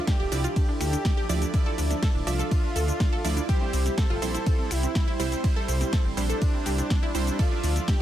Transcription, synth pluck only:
0.07 D4
0.20 G4
0.32 D4
0.44 F4
0.56 D4
0.69 D4
0.93 D4
1.05 D4
1.17 G4
1.29 D4
1.42 D4
1.54 D4
1.66 A4
1.78 D4
1.91 D4
2.02 A4
2.15 D4
2.27 D4
2.39 A4
2.51 D4
2.64 D4
2.76 A4
2.88 D4
3.00 D4
3.13 A4
3.25 D4
3.37 D4
3.49 G4
3.61 C4
3.73 C4
3.98 C4
4.10 F4
4.22 C4
4.34 E4
4.46 C4
4.59 C4
4.83 C4
4.95 C4
5.08 E4
5.20 C4
5.32 C4
5.44 C4
5.56 A4
5.68 C4
5.81 C4
5.93 A4
6.05 C4
6.17 C4
6.30 A4
6.42 C4
6.54 C4
6.66 G4
6.78 C4
6.90 C4
7.03 E4
7.15 C4
7.27 C4
7.39 A4
7.52 D4
7.64 D4
7.88 D4

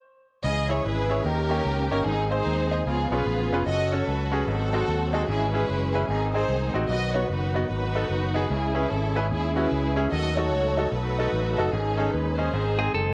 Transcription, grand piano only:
0.44 C#3
0.69 E4 G#4 C#5
1.09 E4 G#4 C#5
1.26 D#3
1.50 A#3 C#4 D#4 G4 C#5
1.91 A#3 C#4 D#4 G4 C#5
2.05 G#2
2.31 D#4 G#4 C5
2.71 D#4 G#4 C5
2.87 C#3
3.12 B3 C#4 F4 G#4 C#5
3.53 B3 C#4 F4 G#4 B4
3.93 C#4 F#4 A4
4.32 C#4 F#4 G#4
4.48 G#2
4.73 G#3 C4 D#4 F#4 A4
5.13 G#3 C4 D#4 F#4 G#4
5.29 G#2
5.54 C#4 E4 G#4
5.94 C#4 E4 B4
6.10 G#2
6.34 C4 D#4 G#4
6.74 C4 D#4 F#4
6.90 B2
7.14 B3 D#4 F#4
7.54 B3 D#4 F#4
7.95 B3 D#4 A4
8.34 B3 D#4 G#4
8.51 C#3
8.75 C#4 E4 G#4
9.15 C#4 E4 B4
9.56 C#4 E4 F#4
9.96 C#4 E4 G#4
10.13 D#3
10.37 D#4 F#4 A4
10.77 D#4 F#4 A4
11.18 D#4 F#4 A4
11.58 D#4 F#4 A4
11.73 G#2
11.97 C#4 D#4 G#4
12.38 C#4 D#4 G#4
12.53 G#2
12.78 C4 D#4 G#4

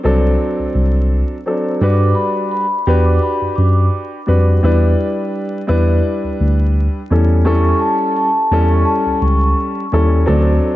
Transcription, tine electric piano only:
0.05 C2
0.59 C2
0.75 C2
1.81 G2
2.87 E2
3.42 F#2
3.58 F#2
4.29 F2
4.64 E2
5.70 E2
6.24 D2
6.40 D2
7.11 E2
8.52 E2
9.06 C#2
9.22 C#2
9.93 D#2
10.28 D2

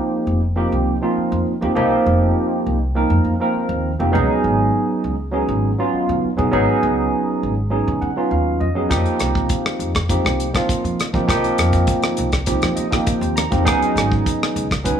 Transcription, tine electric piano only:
Already playing: F3 A#3 C4 D#4 G4
0.55 F3 A#3 C4 D#4 G4
1.02 F3 A#3 C4 D#4 F4
1.61 F3 A#3 C4 D#4 G4
1.75 F3 A#3 C4 D#4 G4
2.95 F3 A#3 C4 D#4 A#4
3.40 F3 A#3 C4 D#4 A#4
3.99 F3 A#3 C4 D#4 G4
4.11 F#3 B3 C#4 D#4 G#4
5.32 F#3 B3 C#4 D#4 G#4
5.78 F#3 B3 C#4 D#4 F4
6.37 F#3 B3 C#4 D#4 G#4
6.51 F#3 B3 C#4 D#4 G#4
7.70 F#3 B3 C#4 D#4 G#4
8.01 F#5
8.16 F#3 B3 C#4 D#4 F4
8.32 F5
8.60 D#5
8.75 F#3 B3 C#4 D#4 G#4
8.89 F3 A#3 C4 D#4 G4
10.09 F3 A#3 C4 D#4 G4
10.54 F3 A#3 C4 D#4 F4
11.13 F3 A#3 C4 D#4 G4
11.28 F3 A#3 C4 D#4 G4
12.47 F3 A#3 C4 D#4 G4
12.76 D#5
12.90 F3 A#3 C4 D#4 G4
13.06 G5
13.36 A#5
13.50 F3 A#3 C4 D#4 G4
13.64 F#3 B3 C#4 D#4 G#4
14.84 F#3 B3 C#4 D#4 B4

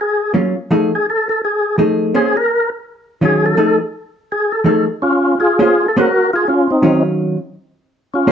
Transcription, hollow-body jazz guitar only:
0.34 F#3 A#3 C#4 F4
0.71 F3 A3 D#4 G#4
1.78 F3 A3 D#4 G#4
2.14 A#3 C#4 G#4 C5
3.21 D#3 F#3 C#4 F4
3.57 F3 A3 D#4 G#4
4.64 F3 A3 D#4 G#4
5.59 A#3 C#4 G#4 C5
5.97 A#3 C#4 G#4 C5
6.82 D#3 F#3 C#4 F4
8.27 A#3 C#4 G#4 C5

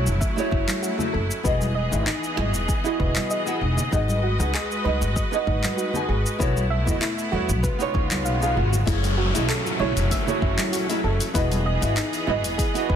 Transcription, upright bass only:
0.07 F#1
0.52 F#1
1.14 F#1
1.45 E1
1.93 G#1
2.38 G#1
2.54 E1
3.00 E1
3.61 E1
3.93 G#1
4.40 C#2
4.85 C#2
5.02 G#1
5.47 G#1
6.09 G#1
6.40 B1
6.87 E2
7.33 E2
7.49 B1
7.95 C#2
8.26 B1
8.57 G#1
8.88 F#1
9.35 B1
9.80 B1
9.96 F#1
10.42 F#1
11.04 F#1
11.35 E1
11.83 G#1
12.28 G#1
12.44 E1
12.90 E1

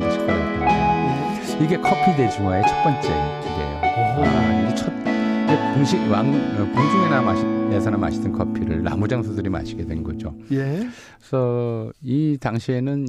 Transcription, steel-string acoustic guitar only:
Already playing: G#3 B3 E4 F#4
0.30 G#3 B3 E4 F#4
0.69 E2 E3 G#3 B3 E4 F#4
1.07 G#3 B3 E4 F#4
1.47 G#3 B3 E4 F#4
1.86 D3 D4 F#4 A4
2.26 D4 F#4 A4
2.65 D3 D4 F#4 A4
3.03 D3 D4 F#4 A4
3.43 D3 D4 F#4 A4
3.84 D4 F#4 A4
4.24 A2 A3 B3 C#4 E4
4.65 B3 C#4 E4
5.05 A3 B3 C#4 E4
5.47 A2 A3 B3 C#4 E4
5.88 A3 B3 C#4 E4
6.32 B3 C#4 E4
6.73 A2 A3 C#4
6.79 B3 E4

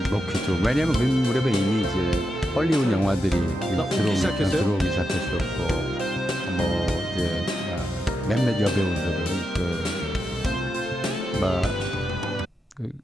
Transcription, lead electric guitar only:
Already playing: A#4
0.35 A#4
0.65 A#4
0.95 A4
3.62 F5
3.92 D#5
4.22 D5
4.52 C5
4.82 C5
5.41 A#4
6.00 C5
6.30 C5
6.60 D#5
6.90 D#5
8.38 D5
8.67 C5
9.27 A#4
10.07 A4
10.46 C5
11.05 A4
11.52 G4
11.64 B4

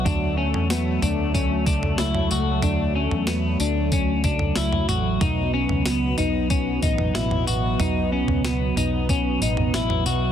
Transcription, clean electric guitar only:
0.05 D4
0.37 C#4
0.70 B3
1.03 D4
1.34 C#4
1.67 D4
1.99 E4
2.31 F#4
2.63 D4
2.95 C#4
3.28 B3
3.60 D4
3.93 C#4
4.24 D4
4.57 E4
4.89 F#4
5.21 D#4
5.54 C#4
5.86 B3
6.18 D#4
6.50 C#4
6.83 D#4
7.15 E4
7.47 F#4
7.80 D#4
8.12 C#4
8.45 B3
8.77 D#4
9.10 C#4
9.42 D#4
9.75 E4
10.06 F#4

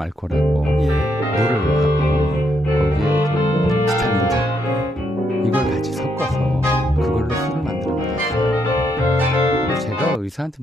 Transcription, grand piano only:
0.31 G3 A3 C4 D4
1.19 G3 A3 C4 D4
1.64 G3 A3 C4 D4
2.18 F#3 A3 C4 D4
3.52 F3 A3 A#3 D4
4.18 G#3 C4 C#4 F4
5.17 G3 B3 C#4 F#4
5.63 A#3 C4 D#4 G4
6.96 A#3 C#4 F4 F#4
7.85 A#3 C4 D#4 F4
9.51 C4 D4 D#4 F#4

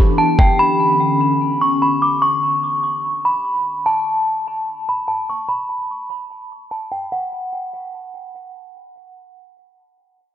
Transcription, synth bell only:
0.18 A5
0.39 G5
0.59 B5
1.61 C#6
1.82 B5
2.02 D6
2.22 C#6
3.25 B5
3.86 A5
4.89 B5
5.08 A5
5.29 C#6
5.49 B5
6.71 A5
6.92 G5
7.12 F#5

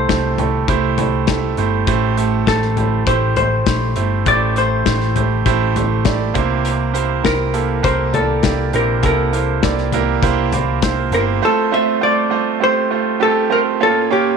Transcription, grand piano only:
Already playing: C3 A3 E4 G4 A4 C5
0.08 A3 E4 G4 C5
0.39 A3 E4 G4 A4
0.69 A3 E4 G4 C5
0.98 A3 E4 G4 C5
1.28 A3 E4 G4 A4
1.58 A3 E4 G4 C5
1.87 A2 A3 E4 G4 C5
2.17 A3 E4 G4 A4
2.47 A3 E4 G4 C5
2.78 A3 E4 G4 C5
3.07 A3 E4 G4 C5
3.37 A3 E4 G4 C5
3.66 A3 E4 G4 C5
3.96 A3 E4 G4 C5
4.26 A2 A3 E4 G4 C5
4.56 A3 E4 G4 C5
4.86 A3 E4 G4 C5
5.16 A3 E4 G4 C5
5.46 A3 E4 G4 C5
5.76 A3 E4 G4 C5
6.05 A3 E4 G4 D5
6.34 C3 A#3 E4 G4 C5
6.94 A#3 E4 G4 C5
7.23 A#3 E4 G4 C5
7.53 A#3 E4 G4 A4
7.83 A#3 E4 G4 A#4
8.13 A#3 E4 G4 D5
8.43 A#3 E4 G4 D5
8.74 C3 A#3 E4 G4 C5
9.02 A#3 E4 G4 A4
9.33 A#3 E4 G4 C5
9.63 A#3 E4 G4 D5
9.94 A#3 E4 G4 A#4
10.23 A#3 E4 G4 C5
10.53 A#3 E4 G4 C5
10.83 A#3 E4 G4 C5
11.13 A#3 E4 G4 C5
11.42 A3 C4 F4 C5
11.72 A3 C4 F4 C5
12.01 A3 C4 F4 C5
12.30 A3 C4 F4 C5
12.60 A3 C4 F4 G4
12.90 A3 C4 F4 C5
13.20 A3 C4 F4 G4
13.50 A3 C4 F4 C5
13.80 A#2 A#3 C#4 F4 C#5
14.11 A#3 C#4 F4 C#5

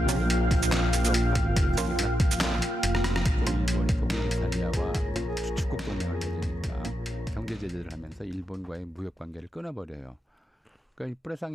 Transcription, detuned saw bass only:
Already playing: A#1
0.51 A#1
1.77 A#1
2.83 F1
3.26 A#1
3.89 A#1
4.77 A1
5.02 G#1
5.16 A#1
6.00 F2
6.64 A#1
7.27 A#1
8.54 C2
9.81 C2

